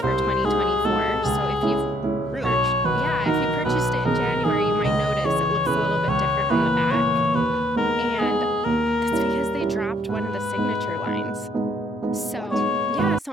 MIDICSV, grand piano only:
0, 0, Header, 1, 2, 480
1, 0, Start_track
1, 0, Key_signature, 5, "minor"
1, 0, Tempo, 803213
1, 16, Time_signature, 6, 3, 24, 8
1, 2895, Tempo, 831025
1, 4335, Tempo, 868307
1, 4815, Tempo, 921659
1, 5295, Tempo, 967742
1, 7309, End_track
2, 0, Start_track
2, 0, Title_t, "Grand piano"
2, 0, Program_c, 0, 0
2, 0, Control_c, 0, 64, 127
2, 20, Note_on_c, 0, 36, 55
2, 24, Control_c, 0, 64, 0
2, 117, Control_c, 0, 64, 127
2, 254, Note_off_c, 0, 36, 0
2, 264, Note_on_c, 0, 56, 36
2, 266, Note_on_c, 0, 63, 37
2, 272, Note_on_c, 0, 66, 39
2, 479, Note_off_c, 0, 56, 0
2, 480, Note_off_c, 0, 63, 0
2, 484, Note_off_c, 0, 66, 0
2, 507, Note_on_c, 0, 56, 38
2, 507, Note_on_c, 0, 63, 38
2, 508, Note_on_c, 0, 66, 37
2, 717, Note_off_c, 0, 56, 0
2, 717, Note_off_c, 0, 63, 0
2, 718, Note_off_c, 0, 66, 0
2, 745, Control_c, 0, 64, 0
2, 747, Note_on_c, 0, 37, 51
2, 821, Control_c, 0, 64, 127
2, 966, Note_off_c, 0, 37, 0
2, 972, Note_on_c, 0, 56, 43
2, 973, Note_on_c, 0, 64, 51
2, 975, Note_on_c, 0, 61, 45
2, 1182, Note_off_c, 0, 56, 0
2, 1183, Note_off_c, 0, 64, 0
2, 1184, Note_off_c, 0, 61, 0
2, 1215, Note_on_c, 0, 56, 40
2, 1218, Note_on_c, 0, 61, 44
2, 1220, Note_on_c, 0, 64, 49
2, 1432, Note_off_c, 0, 56, 0
2, 1433, Note_off_c, 0, 61, 0
2, 1434, Note_off_c, 0, 64, 0
2, 1454, Note_on_c, 0, 35, 53
2, 1461, Control_c, 0, 64, 0
2, 1560, Control_c, 0, 64, 127
2, 1692, Note_off_c, 0, 35, 0
2, 1698, Note_on_c, 0, 51, 35
2, 1704, Note_on_c, 0, 63, 35
2, 1704, Note_on_c, 0, 66, 37
2, 1918, Note_off_c, 0, 51, 0
2, 1921, Note_off_c, 0, 63, 0
2, 1921, Note_off_c, 0, 66, 0
2, 1945, Note_on_c, 0, 51, 40
2, 1948, Note_on_c, 0, 63, 43
2, 1949, Note_on_c, 0, 66, 41
2, 2160, Note_off_c, 0, 51, 0
2, 2162, Note_off_c, 0, 63, 0
2, 2162, Note_off_c, 0, 66, 0
2, 2186, Note_on_c, 0, 35, 59
2, 2191, Control_c, 0, 64, 0
2, 2267, Control_c, 0, 64, 127
2, 2415, Note_off_c, 0, 35, 0
2, 2422, Note_on_c, 0, 51, 41
2, 2422, Note_on_c, 0, 63, 40
2, 2427, Note_on_c, 0, 68, 46
2, 2635, Note_off_c, 0, 51, 0
2, 2635, Note_off_c, 0, 63, 0
2, 2637, Note_off_c, 0, 68, 0
2, 2659, Note_on_c, 0, 51, 42
2, 2660, Note_on_c, 0, 63, 42
2, 2663, Note_on_c, 0, 68, 49
2, 2872, Note_off_c, 0, 51, 0
2, 2872, Note_off_c, 0, 63, 0
2, 2874, Note_off_c, 0, 68, 0
2, 2895, Note_on_c, 0, 37, 55
2, 2905, Control_c, 0, 64, 0
2, 2991, Control_c, 0, 64, 127
2, 3123, Note_off_c, 0, 37, 0
2, 3123, Note_on_c, 0, 52, 31
2, 3125, Note_on_c, 0, 61, 34
2, 3129, Note_on_c, 0, 68, 42
2, 3343, Note_off_c, 0, 52, 0
2, 3344, Note_off_c, 0, 61, 0
2, 3346, Note_off_c, 0, 68, 0
2, 3366, Note_on_c, 0, 52, 39
2, 3367, Note_on_c, 0, 61, 38
2, 3371, Note_on_c, 0, 68, 38
2, 3584, Note_off_c, 0, 52, 0
2, 3585, Note_off_c, 0, 61, 0
2, 3587, Note_off_c, 0, 68, 0
2, 3604, Note_on_c, 0, 37, 50
2, 3617, Control_c, 0, 64, 0
2, 3697, Control_c, 0, 64, 127
2, 3839, Note_off_c, 0, 37, 0
2, 3851, Note_on_c, 0, 58, 44
2, 3852, Note_on_c, 0, 52, 44
2, 3856, Note_on_c, 0, 64, 44
2, 4068, Note_off_c, 0, 58, 0
2, 4069, Note_off_c, 0, 52, 0
2, 4071, Note_off_c, 0, 64, 0
2, 4092, Note_on_c, 0, 52, 42
2, 4095, Note_on_c, 0, 58, 44
2, 4095, Note_on_c, 0, 64, 45
2, 4312, Note_off_c, 0, 52, 0
2, 4313, Note_off_c, 0, 58, 0
2, 4313, Note_off_c, 0, 64, 0
2, 4337, Note_on_c, 0, 39, 49
2, 4344, Control_c, 0, 64, 0
2, 4419, Control_c, 0, 64, 127
2, 4565, Note_off_c, 0, 39, 0
2, 4569, Note_on_c, 0, 56, 32
2, 4572, Note_on_c, 0, 59, 35
2, 4574, Note_on_c, 0, 63, 32
2, 4791, Note_off_c, 0, 56, 0
2, 4792, Note_off_c, 0, 59, 0
2, 4794, Note_off_c, 0, 63, 0
2, 4816, Note_on_c, 0, 56, 30
2, 4818, Note_on_c, 0, 63, 37
2, 4819, Note_on_c, 0, 59, 36
2, 5031, Note_off_c, 0, 56, 0
2, 5032, Note_off_c, 0, 59, 0
2, 5032, Note_off_c, 0, 63, 0
2, 5051, Note_on_c, 0, 39, 47
2, 5062, Control_c, 0, 64, 0
2, 5143, Control_c, 0, 64, 127
2, 5287, Note_off_c, 0, 39, 0
2, 5290, Note_on_c, 0, 55, 39
2, 5293, Note_on_c, 0, 61, 37
2, 5295, Note_on_c, 0, 64, 41
2, 5510, Note_off_c, 0, 55, 0
2, 5511, Note_off_c, 0, 61, 0
2, 5512, Note_off_c, 0, 64, 0
2, 5529, Note_on_c, 0, 55, 38
2, 5529, Note_on_c, 0, 61, 35
2, 5532, Note_on_c, 0, 64, 40
2, 5755, Note_off_c, 0, 55, 0
2, 5755, Note_off_c, 0, 61, 0
2, 5757, Note_off_c, 0, 64, 0
2, 5771, Note_on_c, 0, 44, 45
2, 5787, Control_c, 0, 64, 0
2, 5873, Control_c, 0, 64, 127
2, 6010, Note_off_c, 0, 44, 0
2, 6012, Note_on_c, 0, 56, 29
2, 6016, Note_on_c, 0, 63, 33
2, 6017, Note_on_c, 0, 59, 29
2, 6236, Note_off_c, 0, 56, 0
2, 6238, Note_off_c, 0, 59, 0
2, 6238, Note_off_c, 0, 63, 0
2, 6254, Note_on_c, 0, 56, 27
2, 6255, Note_on_c, 0, 59, 32
2, 6258, Note_on_c, 0, 63, 32
2, 6475, Note_off_c, 0, 56, 0
2, 6476, Note_off_c, 0, 59, 0
2, 6477, Note_off_c, 0, 63, 0
2, 6493, Note_on_c, 0, 59, 33
2, 6494, Note_on_c, 0, 56, 36
2, 6498, Note_on_c, 0, 63, 35
2, 6716, Note_off_c, 0, 59, 0
2, 6717, Note_off_c, 0, 56, 0
2, 6719, Note_off_c, 0, 63, 0
2, 6731, Note_on_c, 0, 56, 35
2, 6735, Note_on_c, 0, 59, 35
2, 6737, Note_on_c, 0, 63, 39
2, 6962, Note_off_c, 0, 56, 0
2, 6963, Note_off_c, 0, 59, 0
2, 6964, Note_off_c, 0, 63, 0
2, 6978, Note_on_c, 0, 56, 34
2, 6980, Note_on_c, 0, 59, 33
2, 6983, Note_on_c, 0, 63, 36
2, 7197, Note_off_c, 0, 56, 0
2, 7198, Note_off_c, 0, 59, 0
2, 7200, Note_off_c, 0, 63, 0
2, 7208, Note_on_c, 0, 32, 49
2, 7212, Note_on_c, 0, 44, 55
2, 7228, Control_c, 0, 64, 0
2, 7309, Note_off_c, 0, 32, 0
2, 7309, Note_off_c, 0, 44, 0
2, 7309, End_track
0, 0, End_of_file